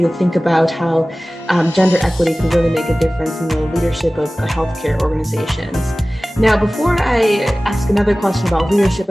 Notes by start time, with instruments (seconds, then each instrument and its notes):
Already playing: supersaw synth G#3 B4
0.03 supersaw synth C#3 F4, grand piano B3 C#4 F4 G#4
1.03 reverse cymbal
1.28 grand piano F5
1.53 grand piano G#5
1.77 grand piano B5
2.02 fingered electric bass A#1, kick, closed hi-hat, crash
2.27 clean electric guitar F5, open hi-hat
2.39 fingered electric bass A#1, grand piano A#3 D#4 F4 G#4
2.52 clean electric guitar D#5, kick, clap, closed hi-hat
2.64 fingered electric bass A#2
2.76 grand piano A#3 D#4 F4 A#4, clean electric guitar F5, open hi-hat
2.89 fingered electric bass A#1
3.01 kick, closed hi-hat
3.26 grand piano A#3 D#4 F4 G#4, open hi-hat
3.51 fingered electric bass A#1, grand piano A#3 D#4 F4 A#4, kick, clap, closed hi-hat
3.75 fingered electric bass A1, grand piano C4 D#4 F4 A4, open hi-hat
4.01 fingered electric bass A1, clean electric guitar A5, kick, closed hi-hat
4.13 grand piano C4 D#4 F4 A4
4.26 open hi-hat
4.37 fingered electric bass A2, grand piano C4 D#4 F4 C5
4.50 clean electric guitar A5, kick, clap, closed hi-hat
4.63 fingered electric bass A1
4.75 open hi-hat
4.87 fingered electric bass A1
5.00 kick, closed hi-hat
5.12 fingered electric bass A1
5.24 fingered electric bass A2, open hi-hat
5.37 grand piano C4 D#4 F4 A4
5.49 fingered electric bass A1, kick, clap, closed hi-hat
5.74 fingered electric bass B1, grand piano C4 D#4 F4 G4, open hi-hat
5.99 fingered electric bass A#1, supersaw synth C#3 G#3 A#3, kick, closed hi-hat
6.24 clean electric guitar F5, open hi-hat
6.36 fingered electric bass A#1, grand piano A#3 C#4 F4 G#4
6.48 clean electric guitar D#5, kick, clap, closed hi-hat
6.61 fingered electric bass A#2
6.73 grand piano A#3 C#4 F4 G#4, open hi-hat
6.86 fingered electric bass A#1
6.98 fingered electric bass A#1, clean electric guitar F5, kick, closed hi-hat
7.23 grand piano A#3 C#4 F4 G#4, clean electric guitar G#5, open hi-hat
7.47 fingered electric bass A#1, grand piano A#3 C#4 F4 G#4, kick, clap, closed hi-hat
7.72 fingered electric bass B1, open hi-hat
7.97 fingered electric bass A#1, clean electric guitar A#5, kick, closed hi-hat
8.09 grand piano A#3 C#4 F4 G#4
8.22 open hi-hat
8.34 fingered electric bass A#2, grand piano A#3 C#4 F4 G#4
8.47 kick, clap, closed hi-hat
8.59 fingered electric bass C#2, clean electric guitar B5
8.69 clean electric guitar A#5, open hi-hat
8.78 clean electric guitar G#5
8.84 fingered electric bass A#1, clean electric guitar A#5, clap